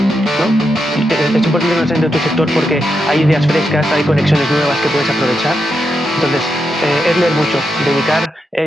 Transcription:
0.10 0.25 C3 medium
0.10 0.25 G3 medium
0.26 0.42 D3 medium
0.26 0.42 A3 medium
0.26 0.43 D4 loud
0.44 0.59 D3 medium
0.44 0.59 A3 medium
0.60 0.74 D3 medium
0.60 0.75 A3 medium
0.76 0.91 D3 loud
0.76 0.91 A3 loud
0.76 0.93 D4 loud
0.92 1.09 D3 medium
0.92 1.09 A3 medium
1.10 1.26 D3 medium
1.10 1.26 A3 medium
1.10 1.27 D4 medium
1.27 1.43 D3 medium
1.27 1.43 A3 medium
1.44 1.60 D3 medium
1.44 1.60 A3 medium
1.61 1.76 E2 medium
1.61 1.77 B2 loud
1.61 1.78 E3 loud
1.78 1.94 E2 medium
1.78 1.94 B2 medium
1.95 2.11 E2 medium
1.95 2.11 B2 medium
2.13 2.29 E2 medium
2.13 2.29 B2 loud
2.13 2.30 E3 loud
2.31 2.46 E2 medium
2.31 2.46 B2 medium
2.48 2.63 E2 medium
2.48 2.64 B2 medium
2.48 2.64 E3 medium
2.65 2.80 E2 medium
2.65 2.80 B2 loud
2.81 2.97 G2 loud
2.81 2.98 D3 loud
2.81 2.98 G3 loud
2.98 3.14 G2 medium
2.98 3.14 D3 medium
2.98 3.15 G3 loud
3.15 3.31 G2 medium
3.15 3.31 D3 medium
3.32 3.48 G2 medium
3.32 3.48 D3 medium
3.49 3.65 G2 medium
3.49 3.65 D3 medium
3.49 3.65 G3 loud
3.66 3.81 G2 medium
3.66 3.82 D3 medium
3.83 3.98 G2 medium
3.83 3.99 D3 medium
3.83 4.00 G3 loud
3.99 4.15 G2 medium
3.99 4.16 D3 medium
4.18 4.33 G2 medium
4.18 4.33 D3 medium
4.35 4.68 A2 medium
4.35 4.69 E3 loud
4.35 4.69 A3 loud
4.69 4.87 A2 medium
4.69 4.88 E3 medium
4.69 4.86 A3 medium
4.87 5.02 A2 medium
4.87 5.03 E3 medium
4.87 5.03 A3 medium
5.03 5.36 A2 medium
5.03 5.37 E3 medium
5.03 5.36 A3 medium
5.37 5.52 A2 medium
5.37 5.53 E3 loud
5.37 5.51 A3 loud
5.53 5.70 A2 medium
5.53 5.71 E3 medium
5.53 5.69 A3 loud
5.70 6.04 E2 medium
5.70 6.04 B2 medium
5.70 6.06 E3 loud
6.05 6.21 E2 medium
6.05 6.21 B2 medium
6.05 6.22 E3 medium
6.22 6.37 E2 medium
6.22 6.38 B2 medium
6.22 6.39 E3 medium
6.39 6.71 E2 medium
6.39 6.72 B2 loud
6.39 6.73 E3 loud
6.72 6.89 E2 medium
6.72 6.89 B2 loud
6.72 6.91 E3 loud
6.91 7.06 A2 medium
6.91 7.07 E3 loud
6.91 7.06 A3 loud
7.07 7.41 A2 medium
7.07 7.41 E3 loud
7.07 7.40 A3 loud
7.41 7.57 A2 medium
7.41 7.58 E3 medium
7.41 7.58 A3 medium
7.58 7.75 A2 medium
7.58 7.75 E3 medium
7.58 7.74 A3 medium
7.75 8.09 A2 medium
7.75 8.10 E3 medium
7.75 8.08 A3 loud
8.10 8.25 A2 medium
8.10 8.26 E3 medium
8.10 8.25 A3 loud

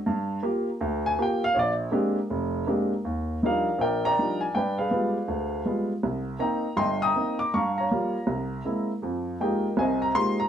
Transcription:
0.06 0.38 G2 medium
0.43 0.68 A#3 medium
0.43 0.69 F4 medium
0.43 0.68 G4 medium
0.81 1.13 D2 medium
1.06 1.18 G#5 loud
1.19 1.43 A#3 medium
1.19 1.44 F4 medium
1.19 1.44 G4 medium
1.19 1.43 G5 medium
1.44 1.56 F5 loud
1.54 1.88 A#1 medium
1.54 1.56 C#5 medium
1.59 1.72 D5 loud
1.91 2.17 G#3 medium
1.91 2.17 A#3 medium
1.91 2.18 C4 medium
1.91 2.18 D4 medium
1.91 2.18 G4 medium
2.30 2.62 F1 medium
2.67 2.92 G#3 medium
2.67 2.92 A#3 medium
2.67 2.93 C4 medium
2.67 2.93 D4 medium
2.67 2.93 G4 medium
3.05 3.37 D#2 medium
3.42 3.68 F3 medium
3.42 3.68 G3 medium
3.42 3.68 D4 soft
3.42 3.68 D#4 medium
3.42 3.81 A#4 medium
3.42 3.81 D5 medium
3.42 3.79 F5 medium
3.78 4.11 A#1 medium
3.78 4.52 A#4 medium
3.78 4.05 G5 medium
3.83 4.05 D5 medium
4.05 4.52 D5 medium
4.05 4.53 G5 medium
4.05 4.39 A#5 loud
4.18 4.43 F3 medium
4.18 4.43 G3 soft
4.18 4.43 D4 soft
4.18 4.43 D#4 medium
4.41 4.55 G#5 medium
4.55 4.87 G2 medium
4.55 4.78 B4 medium
4.55 5.27 D5 medium
4.55 4.77 G5 medium
4.78 5.87 G#4 medium
4.78 5.87 B4 medium
4.78 5.87 F5 medium
4.91 5.17 G3 medium
4.91 5.17 G#3 medium
4.91 5.17 B3 medium
4.91 5.17 F4 medium
5.28 5.61 D2 medium
5.65 5.91 G3 soft
5.65 5.91 G#3 medium
5.65 5.92 B3 soft
5.65 5.92 F4 medium
6.03 6.36 C2 medium
6.39 6.66 A#3 medium
6.39 6.66 C4 soft
6.39 6.66 D#4 medium
6.39 6.78 D#5 medium
6.39 6.78 G5 medium
6.39 6.79 A#5 medium
6.77 7.10 G1 medium
6.77 7.10 G2 medium
6.77 7.50 D#5 medium
6.77 7.02 G5 medium
6.77 7.03 C6 loud
7.02 7.50 G5 medium
7.02 7.51 A#5 medium
7.02 7.37 D#6 loud
7.16 7.41 A#3 soft
7.16 7.41 C4 soft
7.16 7.42 D#4 medium
7.39 7.54 D6 loud
7.54 7.86 G2 medium
7.54 7.78 F5 medium
7.54 7.76 A#5 medium
7.54 7.78 C#6 medium
7.78 8.26 C#5 medium
7.78 8.26 F5 medium
7.78 8.86 A#5 medium
7.91 8.16 G3 medium
7.91 8.17 A#3 medium
7.91 8.17 F4 medium
8.27 8.60 C2 medium
8.65 8.91 G#3 medium
8.65 8.91 A#3 soft
8.65 8.91 C4 soft
8.65 8.91 E4 medium
9.02 9.35 F2 medium
9.02 9.35 F3 medium
9.40 9.66 G#3 medium
9.40 9.66 A#3 soft
9.40 9.66 D#4 medium
9.40 9.66 F4 medium
9.40 9.67 G4 medium
9.40 10.12 A#4 medium
9.40 9.79 D#5 medium
9.40 9.76 G5 medium
9.77 10.10 C2 medium
9.77 10.10 C3 medium
9.77 10.49 D#5 medium
9.77 10.03 G#5 medium
9.81 10.49 C5 medium
10.02 10.16 A#5 medium
10.15 10.40 G#3 medium
10.15 10.41 A#3 soft
10.15 10.41 D#4 soft
10.15 10.41 F4 soft
10.15 10.41 G4 medium
10.15 10.38 C6 loud
10.40 10.45 A#5 medium

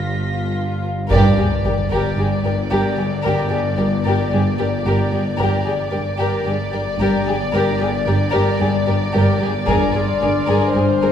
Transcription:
0.00 1.08 G1 medium
0.00 0.87 G2 soft
0.00 0.57 G3 soft
0.00 0.87 F4 soft
0.00 0.53 A#6 soft
0.00 0.53 B6 soft
1.10 1.36 G1 soft
1.10 5.36 G1 medium
1.10 1.43 G2 medium
1.10 1.36 G2 medium
1.10 1.36 G4 medium
1.10 1.35 A#4 soft
1.10 5.36 D5 soft
1.10 taiko soft
1.10 sub drop soft
1.38 1.46 G2 soft
1.38 1.46 G4 soft
1.38 1.46 G#4 soft
1.64 1.73 G1 soft
1.64 1.72 G2 soft
1.64 1.97 G2 soft
1.64 1.73 G4 soft
1.64 1.73 A#4 soft
1.91 1.99 G2 soft
1.91 2.17 G4 soft
1.91 2.16 A#4 soft
2.17 2.26 G1 soft
2.17 2.50 G2 soft
2.17 2.26 G2 soft
2.17 2.27 G4 soft
2.17 2.27 G#4 soft
2.44 2.53 G2 soft
2.44 2.52 G4 soft
2.44 2.53 A#4 soft
2.71 2.80 G1 soft
2.71 3.03 G2 soft
2.71 2.80 G2 soft
2.71 2.96 G4 soft
2.71 2.96 A#4 soft
2.97 3.06 G2 soft
2.97 3.05 G4 soft
2.97 3.05 G#4 soft
3.24 3.33 G1 soft
3.24 3.57 G2 soft
3.24 3.33 G2 soft
3.24 3.50 G4 soft
3.24 3.50 A#4 soft
3.24 6.43 D5 soft
3.51 3.60 G2 soft
3.51 3.59 G4 soft
3.51 3.59 G#4 soft
3.77 3.87 G1 soft
3.77 4.10 G2 soft
3.77 3.87 G2 soft
3.77 3.86 G4 soft
3.77 3.85 A#4 soft
4.05 4.13 G2 soft
4.05 4.30 G4 soft
4.05 4.30 A#4 soft
4.32 4.41 G1 soft
4.32 4.64 G2 soft
4.32 4.40 G2 soft
4.32 4.41 G4 soft
4.32 4.41 G#4 soft
4.59 4.67 G2 soft
4.59 4.67 G4 soft
4.59 4.67 A#4 soft
4.85 4.94 G1 soft
4.85 5.17 G2 soft
4.85 4.94 G2 soft
4.85 5.11 G4 soft
4.85 5.11 A#4 soft
5.12 5.20 G2 soft
5.12 5.21 G4 soft
5.12 5.21 G#4 soft
5.38 9.63 G1 medium
5.38 5.48 G1 soft
5.38 5.71 G2 soft
5.38 5.47 G2 soft
5.38 5.64 G4 soft
5.38 5.64 A#4 soft
5.38 10.71 D5 soft
5.66 5.74 G2 soft
5.66 5.74 G4 soft
5.66 5.74 G#4 soft
5.92 6.01 G1 soft
5.92 6.24 G2 soft
5.92 6.01 G2 soft
5.92 6.00 G4 soft
5.92 6.00 A#4 soft
6.19 6.27 G2 soft
6.19 6.44 G4 soft
6.19 6.45 A#4 soft
6.46 6.55 G1 soft
6.46 6.78 G2 soft
6.46 6.54 G2 soft
6.46 6.54 G4 soft
6.46 6.55 G#4 soft
6.73 6.81 G2 soft
6.73 6.81 G4 soft
6.73 6.82 A#4 soft
6.99 7.08 G1 soft
6.99 7.07 G2 soft
6.99 7.32 G2 soft
6.99 7.26 G4 soft
6.99 7.26 A#4 soft
7.26 7.34 G2 soft
7.26 7.37 G4 soft
7.26 7.36 G#4 soft
7.53 7.61 G1 soft
7.53 7.85 G2 soft
7.53 7.61 G2 soft
7.53 7.79 G4 soft
7.53 7.79 A#4 soft
7.80 7.88 G2 soft
7.80 7.89 G4 soft
7.80 7.89 G#4 soft
8.06 8.15 G1 soft
8.06 8.39 G2 soft
8.06 8.15 G2 soft
8.06 8.16 G4 soft
8.06 8.15 A#4 soft
8.33 8.42 G2 soft
8.33 8.59 G4 soft
8.33 8.58 A#4 soft
8.60 8.69 G1 soft
8.60 8.68 G2 soft
8.60 8.93 G2 soft
8.60 8.70 G4 soft
8.60 8.69 G#4 soft
8.87 8.95 G2 soft
8.87 8.95 G4 soft
8.87 8.95 A#4 soft
9.14 9.23 G1 soft
9.14 9.46 G2 soft
9.14 9.22 G2 soft
9.14 9.39 G4 soft
9.14 9.39 A#4 soft
9.41 9.49 G2 soft
9.41 9.50 G4 soft
9.41 9.50 G#4 soft
9.68 9.76 G1 soft
9.68 11.11 G1 medium
9.68 9.76 G2 soft
9.68 10.00 G2 soft
9.68 9.93 G#4 soft
9.68 9.93 A#4 soft
9.68 11.11 C6 soft
9.68 11.11 F6 soft
9.68 taiko soft
9.95 10.03 G2 soft
9.95 10.03 G#4 soft
10.22 10.30 G1 soft
10.22 10.54 G2 soft
10.22 10.30 G2 soft
10.22 11.11 D4 soft
10.22 10.30 G#4 soft
10.22 10.30 A#4 soft
10.22 11.11 D5 soft
10.47 10.56 G2 soft
10.47 10.73 G#4 soft
10.47 10.73 A#4 soft
10.75 10.84 G1 soft
10.75 11.07 G2 soft
10.75 10.84 G2 soft
10.75 10.84 G#4 soft
10.75 11.11 C5 soft
11.02 11.10 G2 soft
11.02 11.11 G#4 soft
11.02 11.11 A#4 soft

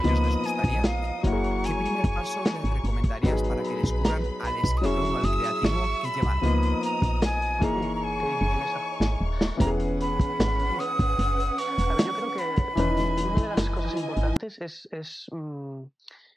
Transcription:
0.00 1.24 F3 medium
0.00 1.24 B3 medium
0.00 0.47 B5 medium
0.04 0.36 C#2 loud
0.04 1.23 A#3 medium
0.04 1.24 D#4 medium
0.04 1.22 D#5 medium
0.04 1.22 D#6 medium
0.04 closed hi-hat medium
0.24 closed hi-hat soft
0.44 0.87 G#5 medium
0.44 closed hi-hat medium
0.64 1.12 A#1 medium
0.64 kick medium
0.64 closed hi-hat soft
0.84 1.25 F5 medium
0.84 snare loud
0.84 closed hi-hat medium
1.04 closed hi-hat soft
1.23 1.87 F#1 medium
1.23 3.19 F#3 medium
1.23 3.19 A#3 medium
1.23 3.20 E4 medium
1.23 1.32 F#4 medium
1.23 3.20 C#5 medium
1.23 1.67 F#5 medium
1.23 3.20 C#6 medium
1.23 kick medium
1.23 closed hi-hat medium
1.33 3.24 G#4 medium
1.44 closed hi-hat soft
1.64 2.84 G#5 medium
1.64 closed hi-hat medium
1.85 closed hi-hat medium
2.04 2.20 F#1 medium
2.04 kick medium
2.04 closed hi-hat medium
2.24 closed hi-hat medium
2.45 snare loud
2.45 closed hi-hat medium
2.64 2.80 G#1 medium
2.64 closed hi-hat soft
2.84 3.15 G1 medium
2.84 closed hi-hat medium
3.04 kick medium
3.04 closed hi-hat soft
3.23 3.55 G#1 loud
3.23 4.79 F#3 medium
3.23 4.80 B3 medium
3.23 4.80 D#4 medium
3.23 3.31 G4 medium
3.23 4.80 B4 medium
3.23 4.80 B5 medium
3.23 kick loud
3.23 closed hi-hat medium
3.33 4.84 G#4 medium
3.44 closed hi-hat soft
3.65 closed hi-hat medium
3.84 4.31 A#1 medium
3.84 kick medium
3.84 closed hi-hat soft
4.04 4.13 A#5 medium
4.04 snare loud
4.04 closed hi-hat medium
4.24 closed hi-hat soft
4.44 4.51 B1 soft
4.44 4.79 B5 medium
4.44 closed hi-hat medium
4.64 4.85 B1 medium
4.64 kick medium
4.64 closed hi-hat soft
4.77 4.87 D#6 medium
4.81 5.15 E1 loud
4.81 6.38 F#3 medium
4.81 6.39 C#4 medium
4.81 6.39 E4 medium
4.81 6.40 G#4 medium
4.81 6.40 E5 medium
4.81 5.26 C#6 medium
4.81 6.40 E6 medium
4.81 closed hi-hat medium
5.05 closed hi-hat medium
5.23 5.39 F#1 medium
5.23 5.67 D#6 medium
5.23 closed hi-hat medium
5.44 closed hi-hat medium
5.63 5.94 G#1 medium
5.63 6.06 C#6 medium
5.63 snare medium
5.63 closed hi-hat medium
5.84 closed hi-hat soft
6.04 6.83 B5 loud
6.04 closed hi-hat medium
6.22 6.38 C2 medium
6.22 kick medium
6.22 closed hi-hat soft
6.41 6.74 C#2 medium
6.41 7.61 F3 medium
6.41 7.59 A#3 medium
6.41 7.61 B3 medium
6.41 7.60 D#4 medium
6.41 7.59 D#5 medium
6.41 7.60 D#6 medium
6.41 closed hi-hat medium
6.63 closed hi-hat soft
6.83 7.20 A#5 medium
6.83 closed hi-hat medium
7.02 7.64 A#1 medium
7.02 kick medium
7.02 closed hi-hat soft
7.22 7.66 G#5 medium
7.22 snare loud
7.22 closed hi-hat medium
7.42 closed hi-hat soft
7.59 8.25 F#1 loud
7.59 9.55 E3 medium
7.59 9.56 A#3 medium
7.59 9.56 D#4 medium
7.59 9.57 G#4 medium
7.59 9.57 C#5 medium
7.59 9.57 C#6 medium
7.59 kick medium
7.59 closed hi-hat medium
7.64 7.95 A#5 medium
7.82 closed hi-hat soft
7.95 8.05 A#5 medium
8.04 9.22 G#5 medium
8.41 8.57 F#1 medium
9.00 9.16 G#1 medium
9.00 snare medium
9.21 9.52 D#1 medium
9.41 snare medium
9.57 10.23 E1 loud
9.57 12.73 E3 medium
9.57 12.73 B3 medium
9.57 12.74 C#4 medium
9.57 9.67 G4 medium
9.57 9.70 A#5 medium
9.57 kick loud
9.57 closed hi-hat medium
9.61 12.75 B4 medium
9.61 12.75 F#5 medium
9.67 12.78 G#4 medium
9.80 closed hi-hat soft
10.01 10.81 B5 medium
10.01 closed hi-hat medium
10.20 kick medium
10.20 closed hi-hat medium
10.40 10.71 G#1 medium
10.40 snare loud
10.40 closed hi-hat medium
10.59 closed hi-hat soft
10.79 11.60 D#6 loud
10.79 closed hi-hat medium
10.99 11.15 G#1 medium
10.99 kick medium
10.99 closed hi-hat soft
11.19 11.50 F#1 medium
11.19 closed hi-hat medium
11.40 closed hi-hat medium
11.58 12.40 C#6 loud
11.58 closed hi-hat medium
11.78 11.94 E1 medium
11.78 closed hi-hat medium
11.99 snare loud
11.99 closed hi-hat medium
12.18 closed hi-hat soft
12.38 13.98 B5 medium
12.38 closed hi-hat medium
12.56 kick medium
12.56 closed hi-hat soft
12.75 13.41 E1 loud
12.75 14.37 E3 medium
12.75 14.37 C#4 medium
12.75 14.37 D#4 medium
12.75 14.37 E4 medium
12.75 14.37 B4 medium
12.75 14.37 D#5 medium
12.75 14.37 G#5 medium
12.75 closed hi-hat medium
12.97 snare soft
12.97 closed hi-hat medium
13.17 closed hi-hat medium
13.37 kick medium
13.37 closed hi-hat medium
13.57 13.89 F#1 medium
13.57 snare loud
13.57 closed hi-hat medium
13.76 closed hi-hat soft
13.97 closed hi-hat medium
14.17 14.33 G#1 medium
14.17 closed hi-hat soft

